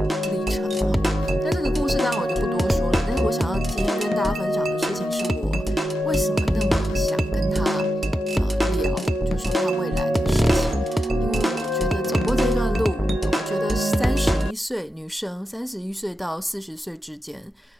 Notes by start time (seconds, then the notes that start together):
Already playing: D#3 G#3 F#4 C#5
0.10 snare
0.23 closed hi-hat, claves
0.47 G#1, closed hi-hat, claves
0.71 closed hi-hat, claves
0.73 closed hi-hat
0.75 closed hi-hat
0.77 closed hi-hat
0.79 G#1, closed hi-hat
0.94 kick
1.05 snare, closed hi-hat, claves
1.28 F#1, closed hi-hat, claves
1.52 A#3 C#5, kick, closed hi-hat
1.65 D#1, claves
1.75 closed hi-hat
1.89 D#1, claves
1.99 snare
2.12 closed hi-hat, claves
2.29 claves
2.36 D#1, closed hi-hat
2.59 kick, closed hi-hat
2.70 D#1, kick, claves
2.94 kick, snare, claves
3.17 C#2, closed hi-hat, claves
3.41 D#5, kick, closed hi-hat
3.54 D#1, claves
3.57 claves
3.61 closed hi-hat, claves
3.69 closed hi-hat
3.72 closed hi-hat
3.78 D#1, closed hi-hat, claves
3.80 closed hi-hat
3.85 snare, closed hi-hat
4.01 closed hi-hat, claves
4.12 high tom
4.25 D#1, closed hi-hat
4.35 claves
4.65 claves
4.83 snare, closed hi-hat, claves
5.13 closed hi-hat
5.19 closed hi-hat, claves
5.25 closed hi-hat
5.30 D#3 G#3 F#4 C#5, kick, claves
5.43 G#1
5.53 high tom, claves
5.67 G#1, closed hi-hat
5.77 snare, claves
5.90 closed hi-hat
6.14 G#1, closed hi-hat, claves
6.37 kick, closed hi-hat, claves
6.48 G#1, kick
6.61 closed hi-hat, claves
6.71 kick, snare
6.85 closed hi-hat
6.95 F#1, claves
7.08 closed hi-hat
7.19 kick, claves
7.32 G#1
7.42 claves
7.56 G#1, closed hi-hat
7.66 snare
7.79 claves
8.03 G#1, closed hi-hat, claves
8.13 kick
8.26 closed hi-hat, claves
8.29 closed hi-hat, claves
8.31 closed hi-hat, claves
8.33 closed hi-hat, claves
8.35 G#1, kick, closed hi-hat, claves
8.50 closed hi-hat
8.60 snare, claves
8.74 closed hi-hat
8.84 F#1, claves
8.97 closed hi-hat, high tom
9.00 closed hi-hat
9.03 closed hi-hat
9.05 D#3 A#3 C#5, kick, closed hi-hat, claves
9.21 D#1
9.31 high tom
9.45 D#1, closed hi-hat, claves
9.47 closed hi-hat
9.51 snare, closed hi-hat
9.68 claves
9.92 D#1
9.97 closed hi-hat, claves
10.15 kick, closed hi-hat
10.26 D#1, kick
10.29 kick
10.32 kick
10.36 kick, closed hi-hat
10.39 kick
10.42 kick
10.44 kick, closed hi-hat
10.47 kick
10.49 kick, snare, claves
10.53 snare, closed hi-hat
10.56 snare
10.59 snare
10.63 snare, closed hi-hat
10.65 snare
10.68 snare
10.71 C#2, snare, claves
10.86 closed hi-hat
10.92 closed hi-hat
10.97 C5, kick, closed hi-hat
11.03 closed hi-hat
11.10 D#1, claves
11.34 D#1, closed hi-hat, claves
11.36 closed hi-hat
11.41 snare, closed hi-hat
11.57 closed hi-hat, claves
11.60 closed hi-hat
11.64 closed hi-hat
11.68 closed hi-hat
11.72 closed hi-hat
11.76 closed hi-hat
11.81 D#1, closed hi-hat
11.91 kick, claves
12.04 closed hi-hat, high tom
12.07 high tom
12.10 high tom
12.12 kick, high tom
12.15 high tom, claves
12.18 high tom
12.21 high tom
12.25 D#1, closed hi-hat, high tom
12.38 snare, claves
12.52 closed hi-hat
12.75 C#2, high tom, claves
12.86 D#3 G#3 C#5, kick, claves
12.99 G#1
13.09 high tom, claves
13.23 G#1, closed hi-hat
13.33 snare, claves
13.46 closed hi-hat
13.70 G#1, closed hi-hat, claves
13.93 kick, closed hi-hat
14.04 G#1, kick
14.17 closed hi-hat, claves
14.27 kick, snare
14.41 closed hi-hat